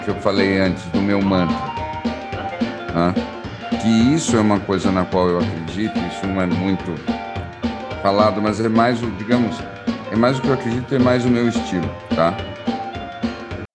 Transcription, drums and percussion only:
0.09 kick, ride
0.26 ride
0.37 snare, ride
0.54 ride
0.65 kick, snare, ride
0.82 ride
0.94 snare, ride
1.10 ride
1.21 kick, ride
1.38 ride
1.49 snare, ride
1.66 ride
1.77 kick, ride
1.93 kick, ride
2.05 snare, ride
2.21 ride
2.32 kick, ride
2.49 ride
2.61 snare, ride
2.77 ride
2.88 kick, ride
3.05 ride
3.16 snare, ride
3.33 ride
3.44 kick, crash
3.61 snare, ride
3.71 snare, ride
3.88 ride
4.00 kick, ride
4.17 ride
4.28 kick, snare, ride
4.45 ride
4.56 kick, ride
4.72 snare, ride
4.84 snare, ride
5.01 ride
5.12 kick, ride
5.29 ride
5.40 kick, snare, ride
5.56 ride
5.67 kick, ride
5.84 snare, ride
5.95 snare, ride
6.11 ride
6.23 kick, ride
6.40 ride
6.51 kick, snare, ride
6.68 ride
6.79 kick, ride
6.96 snare, ride
7.08 snare, ride
7.24 ride
7.35 kick, ride
7.53 ride
7.63 kick, snare, ride
7.80 ride
7.91 kick, ride
8.08 snare, ride
8.19 snare, ride
8.36 ride
8.47 kick, ride
8.63 ride
8.75 kick, snare, ride
8.92 ride
9.03 kick, ride
9.20 ride
9.31 snare, ride
9.48 ride
9.59 kick, ride
9.76 ride
9.87 kick, snare, ride
10.04 ride
10.15 kick, ride
10.32 ride
10.43 snare, ride
10.60 ride
10.71 kick, ride
10.88 ride
10.99 kick, snare, ride
11.16 ride
11.27 kick, ride
11.44 snare, ride
11.55 snare, ride
11.72 ride
11.83 kick, ride
12.00 ride
12.11 kick, snare, ride
12.28 ride
12.39 kick, ride
12.55 ride
12.67 snare, ride
12.83 ride
12.95 kick, ride
13.12 ride
13.23 kick, snare, ride
13.39 ride
13.51 kick, ride

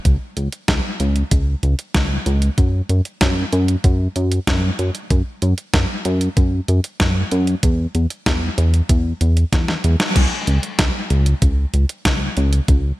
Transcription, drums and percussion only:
0.05 kick, closed hi-hat
0.37 closed hi-hat
0.52 closed hi-hat
0.68 kick, snare, closed hi-hat
1.00 closed hi-hat
1.16 closed hi-hat
1.31 kick, closed hi-hat
1.63 closed hi-hat
1.79 closed hi-hat
1.94 kick, snare, closed hi-hat
2.26 closed hi-hat
2.42 closed hi-hat
2.58 kick, closed hi-hat
2.89 closed hi-hat
3.05 closed hi-hat
3.21 kick, snare, closed hi-hat
3.53 closed hi-hat
3.68 closed hi-hat
3.84 kick, closed hi-hat
4.16 closed hi-hat
4.32 closed hi-hat
4.47 kick, snare, closed hi-hat
4.79 closed hi-hat
4.95 closed hi-hat
5.10 kick, closed hi-hat
5.42 closed hi-hat
5.58 closed hi-hat
5.74 kick, snare, closed hi-hat
6.05 closed hi-hat
6.21 closed hi-hat
6.37 kick, closed hi-hat
6.68 closed hi-hat
6.84 closed hi-hat
7.00 kick, snare, closed hi-hat
7.31 closed hi-hat
7.47 closed hi-hat
7.63 kick, closed hi-hat
7.95 closed hi-hat
8.10 closed hi-hat
8.26 kick, snare, closed hi-hat
8.58 closed hi-hat
8.74 closed hi-hat
8.89 kick, closed hi-hat
9.21 closed hi-hat
9.37 closed hi-hat
9.53 kick, snare, closed hi-hat
9.68 snare
9.84 closed hi-hat
10.00 snare, closed hi-hat
10.16 kick, closed hi-hat, crash
10.47 closed hi-hat
10.63 closed hi-hat
10.79 kick, snare, closed hi-hat
11.10 closed hi-hat
11.26 closed hi-hat
11.42 kick, closed hi-hat
11.74 closed hi-hat
11.89 closed hi-hat
12.05 kick, snare, closed hi-hat
12.37 closed hi-hat
12.53 closed hi-hat
12.68 kick, closed hi-hat

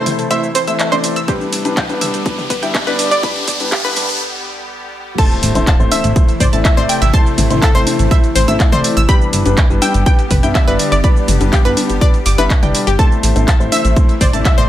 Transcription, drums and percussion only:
0.06 open hi-hat, mid tom, shaker
0.19 closed hi-hat, shaker
0.31 closed hi-hat, shaker
0.43 shaker
0.55 open hi-hat, shaker
0.67 closed hi-hat, shaker
0.79 clap, closed hi-hat, shaker
0.92 high conga, shaker
1.04 open hi-hat, shaker
1.16 closed hi-hat, shaker
1.28 kick, closed hi-hat, shaker
1.41 high conga, shaker
1.53 open hi-hat, shaker
1.65 closed hi-hat, high conga, shaker
1.77 kick, clap, closed hi-hat, shaker
1.89 closed hi-hat, high conga, shaker
2.01 open hi-hat, mid tom, shaker
2.14 closed hi-hat, shaker
2.26 kick, closed hi-hat, shaker
2.38 mid tom, shaker
2.50 kick, open hi-hat, shaker
2.63 closed hi-hat, shaker
2.75 kick, clap, closed hi-hat, shaker
2.87 high conga, shaker
2.99 open hi-hat, shaker
3.11 closed hi-hat, shaker
3.23 kick, closed hi-hat, shaker
3.36 closed hi-hat, high conga, shaker
3.48 kick, open hi-hat, shaker
3.60 closed hi-hat, high conga, shaker
3.72 kick, clap, closed hi-hat, shaker
3.85 closed hi-hat, high conga, shaker
3.96 open hi-hat, mid tom, shaker
4.09 closed hi-hat, shaker
5.18 kick, closed hi-hat, crash, shaker
5.31 shaker
5.43 open hi-hat, shaker
5.55 closed hi-hat, high conga, shaker
5.67 kick, clap, closed hi-hat, shaker
5.80 shaker
5.92 open hi-hat, high conga, shaker
6.04 closed hi-hat, shaker
6.16 kick, closed hi-hat, shaker
6.29 closed hi-hat, shaker
6.40 kick, open hi-hat, mid tom, shaker
6.53 closed hi-hat, high conga, shaker
6.65 kick, clap, closed hi-hat, shaker
6.77 closed hi-hat, shaker
6.89 open hi-hat, shaker
7.02 closed hi-hat, shaker
7.14 kick, closed hi-hat, shaker
7.26 shaker
7.38 open hi-hat, mid tom, shaker
7.50 closed hi-hat, high conga, shaker
7.62 kick, clap, closed hi-hat, shaker
7.75 shaker
7.87 open hi-hat, high conga, shaker
7.99 closed hi-hat, shaker
8.11 kick, closed hi-hat, shaker
8.24 closed hi-hat, shaker
8.36 open hi-hat, shaker
8.48 closed hi-hat, high conga, shaker
8.60 kick, clap, closed hi-hat, shaker
8.72 closed hi-hat, mid tom, shaker
8.84 open hi-hat, shaker
8.97 closed hi-hat, shaker
9.09 kick, closed hi-hat, shaker
9.21 shaker
9.33 open hi-hat, shaker
9.46 closed hi-hat, high conga, shaker
9.57 kick, clap, closed hi-hat, shaker
9.70 shaker
9.82 open hi-hat, high conga, shaker
9.94 closed hi-hat, shaker
10.06 kick, closed hi-hat, shaker
10.19 closed hi-hat, shaker
10.31 kick, open hi-hat, mid tom, shaker
10.43 closed hi-hat, high conga, shaker
10.55 kick, clap, closed hi-hat, shaker
10.68 closed hi-hat, shaker
10.79 open hi-hat, shaker
10.92 closed hi-hat, shaker
11.04 kick, closed hi-hat, shaker
11.17 shaker
11.28 open hi-hat, mid tom, shaker
11.41 closed hi-hat, high conga, shaker
11.53 kick, clap, closed hi-hat, shaker
11.65 shaker
11.77 open hi-hat, high conga, shaker
11.90 closed hi-hat, shaker
12.01 kick, closed hi-hat, shaker
12.14 closed hi-hat, shaker
12.26 open hi-hat, shaker
12.38 closed hi-hat, high conga, shaker
12.50 kick, clap, closed hi-hat, shaker
12.63 closed hi-hat, mid tom, shaker
12.75 open hi-hat, shaker
12.87 closed hi-hat, shaker
12.99 kick, closed hi-hat, shaker
13.12 shaker
13.23 open hi-hat, shaker
13.36 closed hi-hat, high conga, shaker
13.48 kick, clap, closed hi-hat, shaker
13.60 shaker
13.72 open hi-hat, high conga, shaker
13.85 closed hi-hat, shaker
13.96 kick, closed hi-hat, shaker
14.09 closed hi-hat, shaker
14.21 kick, open hi-hat, mid tom, shaker
14.33 closed hi-hat, high conga, shaker
14.45 kick, clap, closed hi-hat, shaker
14.58 closed hi-hat, shaker

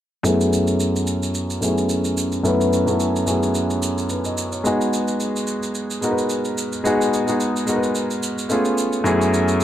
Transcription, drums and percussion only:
0.25 shaker
0.41 shaker
0.53 shaker
0.67 shaker
0.80 shaker
0.96 shaker
1.07 shaker
1.23 shaker
1.34 shaker
1.50 shaker
1.62 shaker
1.78 shaker
1.89 shaker
2.04 shaker
2.17 shaker
2.32 shaker
2.45 shaker
2.61 shaker
2.73 shaker
2.87 shaker
3.00 shaker
3.16 shaker
3.27 shaker
3.43 shaker
3.55 shaker
3.70 shaker
3.83 shaker
3.98 shaker
4.09 shaker
4.25 shaker
4.38 shaker
4.52 shaker
4.65 shaker
4.81 shaker
4.93 shaker
5.08 shaker
5.20 shaker
5.36 shaker
5.47 shaker
5.63 shaker
5.75 shaker
5.90 shaker
6.03 shaker
6.18 shaker
6.30 shaker
6.45 shaker
6.58 shaker
6.72 shaker
6.85 shaker
7.01 shaker
7.14 shaker
7.28 shaker
7.40 shaker
7.56 shaker
7.67 shaker
7.83 shaker
7.95 shaker
8.11 shaker
8.23 shaker
8.38 shaker
8.50 shaker
8.65 shaker
8.78 shaker
8.93 shaker
9.06 shaker
9.22 shaker
9.34 shaker
9.48 shaker

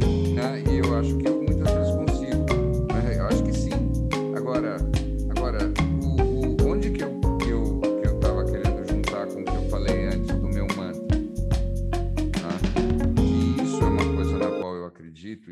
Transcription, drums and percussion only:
0.01 kick, closed hi-hat, crash, shaker
0.25 closed hi-hat, shaker
0.42 closed hi-hat, shaker
0.66 kick, shaker
0.83 finger snap, cross-stick, closed hi-hat, shaker
1.09 shaker
1.27 closed hi-hat
1.48 kick, shaker
1.65 kick, closed hi-hat, shaker
1.90 shaker
2.08 kick, closed hi-hat, shaker
2.32 closed hi-hat, shaker
2.48 finger snap, cross-stick, closed hi-hat, shaker
2.74 shaker
2.90 open hi-hat
3.13 shaker
3.31 closed hi-hat, shaker
3.54 closed hi-hat, shaker
3.70 closed hi-hat, shaker
3.94 shaker
4.11 finger snap, cross-stick, closed hi-hat, shaker
4.36 shaker
4.55 closed hi-hat
4.78 shaker
4.94 kick, closed hi-hat, shaker
5.19 shaker
5.36 closed hi-hat, shaker
5.59 closed hi-hat, shaker
5.76 finger snap, cross-stick, closed hi-hat, shaker
6.01 shaker
6.18 kick, open hi-hat
6.41 shaker
6.59 kick, closed hi-hat, shaker
6.82 closed hi-hat, shaker
6.99 closed hi-hat, shaker
7.23 kick, shaker
7.40 finger snap, cross-stick, closed hi-hat, shaker
7.65 shaker
7.84 closed hi-hat
8.05 kick, shaker
8.22 kick, closed hi-hat, shaker
8.47 shaker
8.64 kick, closed hi-hat, shaker
8.88 closed hi-hat, shaker
9.04 finger snap, cross-stick, closed hi-hat, shaker
9.30 shaker
9.47 open hi-hat
9.70 shaker
9.88 closed hi-hat, shaker
10.10 closed hi-hat, shaker
10.27 closed hi-hat, shaker
10.52 shaker
10.69 finger snap, cross-stick, closed hi-hat, shaker
10.94 shaker
11.10 kick, closed hi-hat
11.36 shaker
11.51 kick, closed hi-hat, shaker
11.76 shaker
11.93 closed hi-hat, shaker
12.17 closed hi-hat, shaker
12.34 finger snap, snare, closed hi-hat, shaker
12.50 snare
12.58 shaker
12.64 snare
12.77 snare, closed hi-hat
12.90 floor tom
12.98 shaker
13.04 floor tom
13.17 kick, crash, shaker
13.40 closed hi-hat, shaker
13.57 closed hi-hat, shaker
13.81 kick, shaker
13.99 finger snap, cross-stick, closed hi-hat, shaker
14.24 shaker
14.43 closed hi-hat

